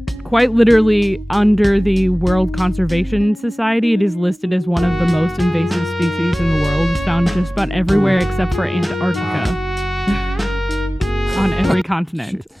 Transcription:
0.08 upright bass F#1, tine electric piano C#4, kick, closed hi-hat
0.39 closed hi-hat
0.70 tine electric piano D#4, kick, closed hi-hat
1.02 closed hi-hat
1.33 tine electric piano F#4, closed hi-hat
1.64 upright bass F#1, tine electric piano C#4, kick, closed hi-hat
1.96 closed hi-hat
2.26 tine electric piano D#4, kick, closed hi-hat
2.58 closed hi-hat
2.89 tine electric piano C4, closed hi-hat
3.21 tine electric piano C#4
3.83 tine electric piano D#4
4.45 tine electric piano F#4
4.77 upright bass F#1, grand piano F#3 D#4 A#4, trumpet F#4, tine electric piano F#4, kick, closed hi-hat
5.08 upright bass F#1, closed hi-hat
5.39 upright bass F#2, tine electric piano F4, trumpet G#4, kick, closed hi-hat
5.71 trumpet A#4, snare, closed hi-hat
6.01 tine electric piano D#4, closed hi-hat
6.32 upright bass F#1, tine electric piano F#4, trumpet C#5, kick, closed hi-hat
6.64 closed hi-hat
6.95 upright bass F#1, tine electric piano C#4, kick, closed hi-hat
7.26 snare, closed hi-hat
7.57 tine electric piano D#4, closed hi-hat
7.88 upright bass F#1, grand piano F#3 D#4 A#4, tine electric piano F#4, trumpet F#4, kick, closed hi-hat
8.20 upright bass F#1, snare, closed hi-hat
8.51 upright bass F#2, tine electric piano F4, trumpet G#4, kick, closed hi-hat
8.83 trumpet A#4, snare, closed hi-hat
9.14 tine electric piano D#4, trumpet F#4, closed hi-hat
9.45 upright bass F#1, tine electric piano F#4, trumpet F#4, kick, closed hi-hat
9.77 closed hi-hat
10.07 upright bass F#1, tine electric piano C#4, closed hi-hat
10.39 trumpet A#4, snare, closed hi-hat
10.69 tine electric piano D#4, closed hi-hat
11.00 upright bass F#1, grand piano A#3 C4 G#4, tine electric piano F#4, trumpet G#4, kick, closed hi-hat
11.33 upright bass F#1, closed hi-hat
11.64 upright bass F#2, tine electric piano F4, trumpet A#4, kick, closed hi-hat

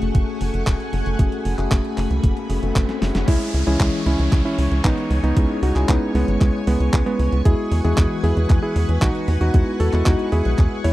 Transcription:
Already playing: tine electric piano A3 C#4 F#4 G#4, string machine A3 F#5 G#5 C#6, riser
0.02 analog synth bass F#1, closed hi-hat
0.15 analog synth bass F#1, kick, closed hi-hat
0.41 analog synth bass F#1, open hi-hat
0.54 analog synth bass F#1, closed hi-hat
0.67 analog synth bass E1, kick, clap, closed hi-hat
0.80 closed hi-hat
0.93 analog synth bass F#1, open hi-hat
1.06 analog synth bass F#1, closed hi-hat
1.19 analog synth bass F#1, tine electric piano A3 C#4 F#4 G#4, string machine B5, kick, closed hi-hat
1.32 closed hi-hat
1.45 analog synth bass F#1, open hi-hat
1.58 analog synth bass F#1, tine electric piano A3 C#4 F#4 G#4, clap, closed hi-hat
1.71 analog synth bass F#1, kick, clap, closed hi-hat
1.84 closed hi-hat
1.98 analog synth bass F#1, clap, open hi-hat
2.10 analog synth bass C#2, closed hi-hat
2.24 analog synth bass F#1, kick, closed hi-hat
2.37 closed hi-hat
2.50 analog synth bass F#1, tine electric piano A3 C#4 F#4 G#4, open hi-hat
2.63 analog synth bass F#1, tine electric piano A3 C#4 F#4 A4, closed hi-hat
2.76 analog synth bass F#1, kick, clap, closed hi-hat
2.89 snare, closed hi-hat
3.02 analog synth bass F#1, tine electric piano A3 C#4 F#4 G#4, snare, open hi-hat
3.15 analog synth bass F#1, snare, closed hi-hat
3.28 analog synth bass C#2, tine electric piano G#3 C#4 E4 G#4, electric grand piano C#4 E4, string machine C#5 G#5 C#6, kick, closed hi-hat, crash, downlifter
3.54 analog synth bass C#2, open hi-hat
3.67 analog synth bass C#2, tine electric piano E3 G#3 C#4 G#4, electric grand piano C#4 E4, closed hi-hat
3.80 analog synth bass C#2, kick, clap, closed hi-hat
4.06 analog synth bass C#2, electric grand piano C#4 E4, open hi-hat
4.19 analog synth bass C#2, closed hi-hat
4.32 analog synth bass C#2, kick, clap, closed hi-hat
4.45 electric grand piano C#4 E4
4.58 analog synth bass C#2, open hi-hat
4.71 analog synth bass C#2, closed hi-hat
4.84 analog synth bass B1, electric grand piano B3 D#4, kick, clap, closed hi-hat
4.98 closed hi-hat
5.10 analog synth bass C#2, open hi-hat
5.23 analog synth bass C#2, electric grand piano B3 D#4, closed hi-hat
5.36 analog synth bass C#2, tine electric piano G#3 C#4 E4 G#4, kick, closed hi-hat
5.62 analog synth bass C#2, electric grand piano D#4 F#4, open hi-hat
5.75 analog synth bass C#2, tine electric piano G#3 C#4 E4 G#4, clap, closed hi-hat
5.89 analog synth bass C#2, electric grand piano B3 D#4, kick, clap, closed hi-hat
6.15 analog synth bass C#2, electric grand piano G#3 B3, open hi-hat
6.28 analog synth bass G#1, closed hi-hat
6.41 analog synth bass C#2, kick, clap, closed hi-hat
6.67 analog synth bass C#2, electric grand piano G#3 B3, open hi-hat
6.80 analog synth bass C#2, closed hi-hat
6.93 analog synth bass C#2, kick, clap, closed hi-hat
7.06 electric grand piano G#3 B3, closed hi-hat
7.19 analog synth bass C#2, open hi-hat
7.32 analog synth bass C#2, closed hi-hat
7.45 analog synth bass E2, tine electric piano G#3 B3 E4 F#4, electric grand piano E4 G#4, string machine B4 F#5, kick, closed hi-hat
7.71 analog synth bass E2, open hi-hat
7.84 analog synth bass E2, tine electric piano E3 G#3 B3 F#4, electric grand piano E4 G#4, closed hi-hat
7.98 analog synth bass E2, kick, clap, closed hi-hat
8.23 analog synth bass E2, electric grand piano E4 G#4, open hi-hat
8.37 analog synth bass E2, closed hi-hat
8.50 analog synth bass E2, kick, clap, closed hi-hat
8.63 electric grand piano E4 G#4
8.76 analog synth bass E2, open hi-hat
8.89 analog synth bass E2, closed hi-hat
9.02 analog synth bass B1, electric grand piano D#4 F#4, kick, clap, closed hi-hat
9.15 closed hi-hat
9.28 analog synth bass E2, open hi-hat
9.41 analog synth bass E2, electric grand piano D#4 F#4, closed hi-hat
9.54 analog synth bass E2, tine electric piano G#3 B3 E4 F#4, kick, closed hi-hat
9.80 analog synth bass E2, electric grand piano F#4 A4, open hi-hat
9.93 analog synth bass E2, tine electric piano G#3 B3 E4 F#4, clap, closed hi-hat
10.06 analog synth bass E2, electric grand piano D#4 F#4, kick, clap, closed hi-hat
10.19 closed hi-hat
10.32 analog synth bass E2, electric grand piano E4 G#4, open hi-hat
10.45 analog synth bass B1, closed hi-hat
10.58 analog synth bass E2, kick, clap, closed hi-hat
10.84 analog synth bass E2, electric grand piano E4 C#5, open hi-hat

